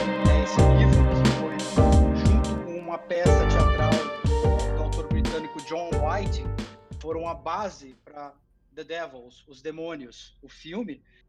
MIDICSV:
0, 0, Header, 1, 6, 480
1, 0, Start_track
1, 0, Key_signature, -2, "minor"
1, 0, Tempo, 666667
1, 422, Time_signature, 4, 2, 24, 8
1, 6520, End_track
2, 0, Start_track
2, 0, Title_t, "Violin section"
2, 0, Program_c, 0, 48
2, 0, Note_on_c, 0, 72, 81
2, 0, Note_on_c, 0, 84, 67
2, 157, Note_off_c, 0, 72, 0
2, 160, Note_off_c, 0, 84, 0
2, 2341, Note_on_c, 0, 74, 109
2, 2346, Note_on_c, 0, 86, 89
2, 3032, Note_off_c, 0, 74, 0
2, 3035, Note_off_c, 0, 86, 0
2, 3074, Note_on_c, 0, 70, 79
2, 3080, Note_on_c, 0, 82, 62
2, 3421, Note_off_c, 0, 70, 0
2, 3424, Note_off_c, 0, 82, 0
2, 3784, Note_on_c, 0, 70, 74
2, 3790, Note_on_c, 0, 82, 65
2, 3999, Note_off_c, 0, 70, 0
2, 4002, Note_off_c, 0, 82, 0
2, 6520, End_track
3, 0, Start_track
3, 0, Title_t, "String section"
3, 0, Program_c, 1, 48
3, 0, Note_on_c, 1, 55, 95
3, 0, Note_on_c, 1, 63, 92
3, 0, Note_on_c, 1, 72, 105
3, 1832, Note_off_c, 1, 55, 0
3, 1832, Note_off_c, 1, 63, 0
3, 1832, Note_off_c, 1, 72, 0
3, 6520, End_track
4, 0, Start_track
4, 0, Title_t, "Upright piano"
4, 0, Program_c, 2, 0
4, 0, Note_on_c, 2, 48, 94
4, 0, Note_on_c, 2, 58, 82
4, 0, Note_on_c, 2, 62, 86
4, 0, Note_on_c, 2, 63, 88
4, 0, Note_on_c, 2, 67, 98
4, 227, Note_off_c, 2, 48, 0
4, 229, Note_off_c, 2, 58, 0
4, 232, Note_off_c, 2, 62, 0
4, 235, Note_off_c, 2, 63, 0
4, 237, Note_off_c, 2, 67, 0
4, 406, Note_on_c, 2, 48, 94
4, 411, Note_on_c, 2, 58, 81
4, 417, Note_on_c, 2, 62, 88
4, 422, Note_on_c, 2, 63, 85
4, 427, Note_on_c, 2, 67, 101
4, 1193, Note_off_c, 2, 48, 0
4, 1196, Note_off_c, 2, 58, 0
4, 1199, Note_off_c, 2, 62, 0
4, 1201, Note_off_c, 2, 63, 0
4, 1204, Note_off_c, 2, 67, 0
4, 1269, Note_on_c, 2, 48, 96
4, 1274, Note_on_c, 2, 58, 93
4, 1279, Note_on_c, 2, 62, 87
4, 1284, Note_on_c, 2, 63, 86
4, 1290, Note_on_c, 2, 67, 101
4, 1858, Note_off_c, 2, 48, 0
4, 1860, Note_off_c, 2, 58, 0
4, 1863, Note_off_c, 2, 62, 0
4, 1865, Note_off_c, 2, 63, 0
4, 1868, Note_off_c, 2, 67, 0
4, 2338, Note_on_c, 2, 58, 85
4, 2346, Note_on_c, 2, 62, 86
4, 2352, Note_on_c, 2, 67, 88
4, 2360, Note_on_c, 2, 69, 96
4, 3120, Note_off_c, 2, 58, 0
4, 3123, Note_off_c, 2, 62, 0
4, 3126, Note_off_c, 2, 67, 0
4, 3130, Note_off_c, 2, 69, 0
4, 3183, Note_on_c, 2, 58, 93
4, 3189, Note_on_c, 2, 62, 80
4, 3196, Note_on_c, 2, 67, 82
4, 3203, Note_on_c, 2, 70, 98
4, 4063, Note_off_c, 2, 58, 0
4, 4067, Note_off_c, 2, 62, 0
4, 4070, Note_off_c, 2, 67, 0
4, 4074, Note_off_c, 2, 70, 0
4, 4250, Note_on_c, 2, 58, 94
4, 4257, Note_on_c, 2, 62, 92
4, 4264, Note_on_c, 2, 67, 84
4, 4270, Note_on_c, 2, 69, 101
4, 5035, Note_off_c, 2, 58, 0
4, 5039, Note_off_c, 2, 62, 0
4, 5042, Note_off_c, 2, 67, 0
4, 5045, Note_off_c, 2, 69, 0
4, 5107, Note_on_c, 2, 58, 95
4, 5113, Note_on_c, 2, 62, 79
4, 5121, Note_on_c, 2, 67, 80
4, 5127, Note_on_c, 2, 69, 95
4, 6101, Note_off_c, 2, 58, 0
4, 6104, Note_off_c, 2, 62, 0
4, 6108, Note_off_c, 2, 67, 0
4, 6111, Note_off_c, 2, 69, 0
4, 6520, End_track
5, 0, Start_track
5, 0, Title_t, "Upright bass"
5, 0, Program_c, 3, 32
5, 424, Note_on_c, 3, 36, 108
5, 710, Note_off_c, 3, 36, 0
5, 801, Note_on_c, 3, 36, 88
5, 879, Note_off_c, 3, 36, 0
5, 1283, Note_on_c, 3, 38, 92
5, 1836, Note_off_c, 3, 38, 0
5, 2346, Note_on_c, 3, 31, 105
5, 2631, Note_off_c, 3, 31, 0
5, 2722, Note_on_c, 3, 33, 87
5, 2800, Note_off_c, 3, 33, 0
5, 3204, Note_on_c, 3, 31, 92
5, 3568, Note_off_c, 3, 31, 0
5, 3680, Note_on_c, 3, 29, 80
5, 3759, Note_off_c, 3, 29, 0
5, 4265, Note_on_c, 3, 31, 101
5, 4550, Note_off_c, 3, 31, 0
5, 4642, Note_on_c, 3, 31, 88
5, 4720, Note_off_c, 3, 31, 0
5, 5122, Note_on_c, 3, 33, 94
5, 5675, Note_off_c, 3, 33, 0
5, 6520, End_track
6, 0, Start_track
6, 0, Title_t, "Drums"
6, 179, Note_on_c, 9, 36, 98
6, 183, Note_on_c, 9, 42, 78
6, 251, Note_off_c, 9, 36, 0
6, 255, Note_off_c, 9, 42, 0
6, 422, Note_on_c, 9, 36, 110
6, 424, Note_on_c, 9, 42, 107
6, 494, Note_off_c, 9, 36, 0
6, 496, Note_off_c, 9, 42, 0
6, 666, Note_on_c, 9, 36, 88
6, 668, Note_on_c, 9, 42, 73
6, 738, Note_off_c, 9, 36, 0
6, 740, Note_off_c, 9, 42, 0
6, 900, Note_on_c, 9, 38, 122
6, 900, Note_on_c, 9, 42, 88
6, 972, Note_off_c, 9, 38, 0
6, 972, Note_off_c, 9, 42, 0
6, 1147, Note_on_c, 9, 46, 57
6, 1219, Note_off_c, 9, 46, 0
6, 1280, Note_on_c, 9, 36, 88
6, 1352, Note_off_c, 9, 36, 0
6, 1385, Note_on_c, 9, 36, 100
6, 1385, Note_on_c, 9, 42, 98
6, 1457, Note_off_c, 9, 36, 0
6, 1457, Note_off_c, 9, 42, 0
6, 1622, Note_on_c, 9, 36, 99
6, 1625, Note_on_c, 9, 42, 82
6, 1694, Note_off_c, 9, 36, 0
6, 1697, Note_off_c, 9, 42, 0
6, 1760, Note_on_c, 9, 42, 62
6, 1832, Note_off_c, 9, 42, 0
6, 2344, Note_on_c, 9, 36, 110
6, 2347, Note_on_c, 9, 42, 103
6, 2416, Note_off_c, 9, 36, 0
6, 2419, Note_off_c, 9, 42, 0
6, 2587, Note_on_c, 9, 36, 87
6, 2590, Note_on_c, 9, 42, 69
6, 2659, Note_off_c, 9, 36, 0
6, 2662, Note_off_c, 9, 42, 0
6, 2822, Note_on_c, 9, 38, 114
6, 2823, Note_on_c, 9, 42, 86
6, 2894, Note_off_c, 9, 38, 0
6, 2895, Note_off_c, 9, 42, 0
6, 3057, Note_on_c, 9, 36, 86
6, 3068, Note_on_c, 9, 46, 54
6, 3129, Note_off_c, 9, 36, 0
6, 3140, Note_off_c, 9, 46, 0
6, 3201, Note_on_c, 9, 36, 82
6, 3273, Note_off_c, 9, 36, 0
6, 3308, Note_on_c, 9, 42, 94
6, 3380, Note_off_c, 9, 42, 0
6, 3546, Note_on_c, 9, 42, 79
6, 3618, Note_off_c, 9, 42, 0
6, 3677, Note_on_c, 9, 36, 93
6, 3749, Note_off_c, 9, 36, 0
6, 3780, Note_on_c, 9, 38, 115
6, 3788, Note_on_c, 9, 42, 89
6, 3852, Note_off_c, 9, 38, 0
6, 3860, Note_off_c, 9, 42, 0
6, 4025, Note_on_c, 9, 42, 74
6, 4097, Note_off_c, 9, 42, 0
6, 4263, Note_on_c, 9, 36, 107
6, 4267, Note_on_c, 9, 42, 101
6, 4335, Note_off_c, 9, 36, 0
6, 4339, Note_off_c, 9, 42, 0
6, 4506, Note_on_c, 9, 36, 86
6, 4507, Note_on_c, 9, 42, 70
6, 4578, Note_off_c, 9, 36, 0
6, 4579, Note_off_c, 9, 42, 0
6, 4741, Note_on_c, 9, 38, 111
6, 4741, Note_on_c, 9, 42, 84
6, 4813, Note_off_c, 9, 38, 0
6, 4813, Note_off_c, 9, 42, 0
6, 4976, Note_on_c, 9, 36, 87
6, 4986, Note_on_c, 9, 42, 73
6, 5048, Note_off_c, 9, 36, 0
6, 5058, Note_off_c, 9, 42, 0
6, 5120, Note_on_c, 9, 36, 84
6, 5192, Note_off_c, 9, 36, 0
6, 5225, Note_on_c, 9, 42, 94
6, 5226, Note_on_c, 9, 36, 97
6, 5297, Note_off_c, 9, 42, 0
6, 5298, Note_off_c, 9, 36, 0
6, 5462, Note_on_c, 9, 36, 92
6, 5465, Note_on_c, 9, 42, 79
6, 5534, Note_off_c, 9, 36, 0
6, 5537, Note_off_c, 9, 42, 0
6, 5698, Note_on_c, 9, 38, 117
6, 5706, Note_on_c, 9, 42, 86
6, 5770, Note_off_c, 9, 38, 0
6, 5778, Note_off_c, 9, 42, 0
6, 5944, Note_on_c, 9, 42, 73
6, 6016, Note_off_c, 9, 42, 0
6, 6520, End_track
0, 0, End_of_file